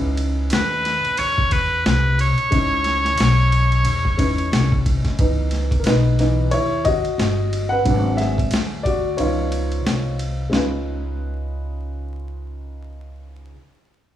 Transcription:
Already playing: C#2 G#3 C#4 D#4 E4 B4
0.17 ride
0.50 D#2 B4, snare, hi-hat pedal, ride
0.85 snare, ride
1.04 muted upright bass stroke, ride
1.17 E2 C#5, ride
1.38 kick
1.51 B4, kick, ride
1.85 C2 B4, snare, hi-hat pedal, ride
2.19 C#5, ride
2.38 ride
2.50 C#2 G#3 C#4 D#4 E4 G#4, kick, ride
2.84 snare, ride
3.05 snare, ride
3.18 B1, snare, hi-hat pedal, ride
3.52 ride
3.72 ride
3.85 E2, ride
4.05 kick
4.17 G#3 C#4 D#4 E4 B4, kick, ride
4.38 ride
4.52 C2, snare, hi-hat pedal, ride
4.72 kick
4.86 kick, ride
5.05 muted upright bass stroke, kick, snare, ride
5.19 C#2 E3 B3 D#4, kick, ride
5.51 snare, ride
5.71 kick, ride
5.79 A#4
5.84 B1 D#4 B4, snare, hi-hat pedal, ride
6.19 E3 B3 D#4, snare, ride
6.51 D#2 E4 C#5, ride
6.85 F#4 D#5, kick, ride
7.04 muted upright bass stroke, ride
7.18 G1, snare, hi-hat pedal, ride
7.53 ride
7.69 B4 F#5
7.85 G#1 F#3 B3 D4, kick, ride
8.17 G#4 E5, snare, ride
8.38 kick, ride
8.51 D2, snare, hi-hat pedal, ride
8.83 F#4 D5, kick, ride
9.17 C#2 F3 B3 D#4 F4 C#5, ride
9.52 ride
9.72 ride
9.86 C2, snare, hi-hat pedal, ride
10.19 ride
10.49 C#2 G#3 C#4 D#4, snare
10.54 F4 B4

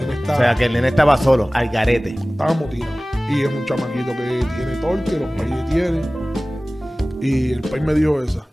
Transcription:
Already playing: F3 A3 D4 F4
0.09 D2 G4
0.23 G2 D4, closed hi-hat
0.55 F4, kick, closed hi-hat
0.74 F2
0.89 A3 D4 F4 D5, closed hi-hat
1.04 C2 G#5
1.09 A5
1.20 F3 A3 D4, snare, closed hi-hat
1.52 F5 A5, closed hi-hat
1.84 A1 A3 C4 E4, kick, closed hi-hat
2.17 G2, closed hi-hat
2.48 E3 A3 C4, snare, closed hi-hat
2.65 A1
2.81 G1 E4, closed hi-hat
2.98 G4
3.13 A2 A4, kick, closed hi-hat
3.33 C5
3.45 A3 C4 E4, closed hi-hat
3.77 E3 A3 C4, snare, closed hi-hat
3.97 G4
4.10 closed hi-hat
4.30 E4
4.41 E2 A3 C4 E4, kick, closed hi-hat
4.60 A1
4.74 closed hi-hat
5.06 E3 A3 C4, snare, closed hi-hat
5.23 A1
5.39 D2, closed hi-hat
5.51 G5
5.71 E5, kick, closed hi-hat
5.88 C2
5.95 D5
6.02 A3 C4 E4, closed hi-hat
6.15 C5
6.21 G1
6.35 E3 A3 C4 A4, snare, closed hi-hat
6.59 G4
6.67 closed hi-hat
6.81 F4
6.99 F1 A3 D#4 G4, kick, closed hi-hat
7.31 D2, closed hi-hat
7.63 D#3 A3 C4, snare, closed hi-hat
7.81 F1
7.96 D#2, closed hi-hat
8.28 F2, kick, closed hi-hat

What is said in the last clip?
nene está, O sea, que el nene estaba solo, al garete. estaba amotinado. Y es un chamaquito que tiene torque, los países tienen. Y el país me dio esa.